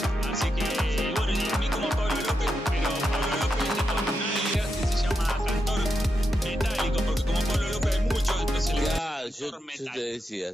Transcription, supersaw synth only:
\new Staff \with { instrumentName = "Supersaw synth" } { \time 4/4 \key f \minor \tempo 4 = 160 <aes g' ees''>8 r16 <aes f' g' bes' ees''>8 r16 <aes f' g' bes' g''>16 r8. <aes f' g' bes' ees''>16 r8 <aes f' g' bes' ees''>8. | des'8 r16 <des' f' aes' c'' ees''>8 r16 <des' f' aes' c'' aes''>16 r8. <des' f' aes' c'' ees''>16 r8 <des' ees' aes' bes' ees''>8. | <des' ees' aes' bes' ees''>8 r16 <des' ees' aes' bes' ees''>8 r16 <des' ees' aes' bes' g''>16 r4 <des' ees' aes' bes' des''>16 r4 | <aes f' g' bes' ees''>8 r16 <aes f' g' bes' ees''>8 r16 <aes f' g' bes' g''>16 r8. <aes f' g' bes' ees''>16 r8 <aes f' g' bes' ees''>8. |
<aes f' g' bes' ees''>8 r16 <aes f' g' bes' ees''>8 r16 <aes f' g' bes' g''>16 r8. <aes f' g' bes' ees''>16 r8 <aes f' g' bes' ees''>8. | <des' f'>8 r16 <des' f' aes' c'' ees''>8 r16 <des' f' aes' c'' aes''>16 r8. <des' f' aes' c'' ees''>16 r8 <des' ees' aes' bes' ees''>8. | }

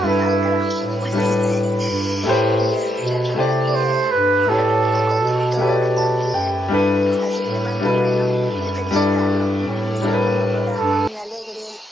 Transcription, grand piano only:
\new Staff \with { instrumentName = "Grand piano" } { \time 6/8 \key g \major \tempo 4. = 54 << { r2. | r2. | r2 a''8 g''8 | r2. |
r2. | } \\ { <g d' e' a' b'>4. <g d' e' a' b'>4. | <a e' g' b' c''>4. <a e' g' c'' d''>4. | <a e' g' b' cis'' d''>4. <a e' g' b' cis'' d''>4. | <g d' e' a' b'>4. <g d' e' a' b'>4. |
<g d' e' a' d''>4. <g d' e' a' bes' b'>4. | } >> }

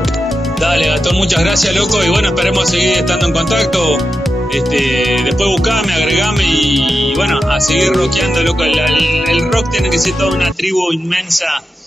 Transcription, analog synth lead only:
\new Staff \with { instrumentName = "Analog synth lead" } { \time 4/4 \key b \mixolydian \tempo 4 = 114 e''8 cis''2 r4 a'8 | b'4 dis''4 cis''2 | b'2.~ b'8 r8 | r4 gis'8 gis'8 dis''8 cis''4 b'8 |
a'16 cis''16 b'2~ b'8 cis''4 | }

